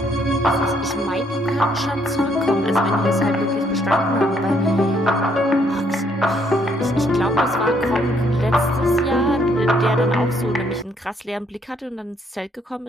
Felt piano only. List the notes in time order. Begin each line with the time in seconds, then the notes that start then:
2.19 C#4
2.35 E4
2.48 G4
2.64 A4
3.05 C#5
3.21 C#4
3.92 E5
4.21 G4
4.50 C#4
4.66 E4
4.78 G4
4.94 A4
5.36 C#5
5.52 C#4
6.23 E5
6.51 G4
6.80 B3
6.96 D4
7.09 F4
7.25 A4
7.67 B4
7.83 B3
8.53 D5
8.82 F4
9.11 B3
9.27 D4
9.40 F4
9.56 A4
9.98 B4
10.14 B3